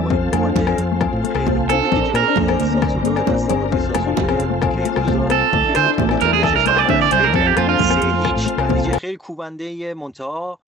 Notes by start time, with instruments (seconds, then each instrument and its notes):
Already playing: fingered electric bass E2, tonewheel organ A4
0.10 fingered electric bass F2, tonewheel organ C4 F4, clean electric guitar C4, kick, muted conga
0.32 fingered electric bass F2, cross-stick, closed hi-hat, muted conga, high conga, low agogo
0.45 clean electric guitar D4
0.55 fingered electric bass F2, kick, high conga
0.67 clean electric guitar C4, cross-stick, low agogo
0.78 fingered electric bass F2, closed hi-hat
0.92 clean electric guitar A3
1.01 kick, cross-stick, muted conga, low agogo
1.13 fingered electric bass A2
1.24 clean electric guitar A3, closed hi-hat
1.35 fingered electric bass C2, cross-stick, low agogo
1.47 clean electric guitar C4, kick, high conga
1.69 clean electric guitar C4 A4, cross-stick, closed hi-hat, muted conga, low agogo
1.92 fingered electric bass A#1, clean electric guitar C4, tonewheel organ D4 A#4, kick, muted conga
2.14 fingered electric bass A#2, clean electric guitar A#4, cross-stick, closed hi-hat, muted conga, low agogo
2.28 clean electric guitar D4
2.36 fingered electric bass F2, kick, high conga
2.48 clean electric guitar C4, cross-stick, low agogo
2.59 fingered electric bass D2, closed hi-hat, high conga
2.71 clean electric guitar A#3
2.82 kick, cross-stick, muted conga, low agogo
2.93 fingered electric bass G1
3.03 clean electric guitar A#3, closed hi-hat
3.16 cross-stick, low agogo
3.26 fingered electric bass A#2, clean electric guitar C4, kick, high conga
3.49 fingered electric bass G1, clean electric guitar C4, closed hi-hat, muted conga, low conga, low agogo
3.71 fingered electric bass F1, clean electric guitar C4, tonewheel organ C4 F4 A4, kick, muted conga
3.95 fingered electric bass F1, cross-stick, closed hi-hat, muted conga, high conga, low agogo
4.06 clean electric guitar D4
4.17 fingered electric bass F1, kick, high conga
4.29 clean electric guitar C4, cross-stick, low agogo
4.39 fingered electric bass F1, closed hi-hat
4.50 clean electric guitar A3
4.62 kick, cross-stick, muted conga, low agogo
4.74 fingered electric bass A1
4.85 clean electric guitar A3, closed hi-hat
4.96 fingered electric bass C2, cross-stick, low agogo
5.07 clean electric guitar C4, kick, high conga
5.30 clean electric guitar C4 A4, cross-stick, closed hi-hat, muted conga, low agogo
5.51 fingered electric bass D2, tonewheel organ D4 E4, muted clean electric guitar stroke, kick, muted conga
5.75 fingered electric bass D3, clean electric guitar C5, cross-stick, closed hi-hat, muted conga, low agogo
5.88 clean electric guitar D4
5.98 fingered electric bass A1, kick, high conga
6.09 clean electric guitar C4, cross-stick, low agogo
6.21 fingered electric bass E2, clean electric guitar A#4, closed hi-hat, high conga
6.33 clean electric guitar A3 G#4
6.43 clean electric guitar A4, kick, cross-stick, muted conga, low agogo
6.56 fingered electric bass C2, clean electric guitar A#4
6.65 clean electric guitar A3 C5, closed hi-hat
6.77 clean electric guitar D5, cross-stick, low agogo
6.88 fingered electric bass D3, clean electric guitar C4 E5, kick, high conga
7.01 clean electric guitar D5
7.11 fingered electric bass C2, clean electric guitar C4 C5, closed hi-hat, muted conga, low conga, low agogo
7.24 clean electric guitar A#4
7.33 fingered electric bass F2, clean electric guitar C4 A4, tonewheel organ C4 F4, kick, muted conga
7.47 clean electric guitar G4
7.56 fingered electric bass F2, clean electric guitar F4, cross-stick, closed hi-hat, muted conga, high conga, low agogo
7.67 clean electric guitar D4 F4
7.79 fingered electric bass F2, kick, high conga
7.90 clean electric guitar C4, cross-stick, low agogo
8.02 fingered electric bass F2, closed hi-hat
8.12 clean electric guitar A3
8.24 kick, cross-stick, muted conga, low agogo
8.36 fingered electric bass A2
8.46 clean electric guitar A3, closed hi-hat
8.58 fingered electric bass C2, cross-stick, low agogo
8.69 clean electric guitar C4, kick, high conga
8.92 clean electric guitar C4, cross-stick, closed hi-hat, muted conga, low agogo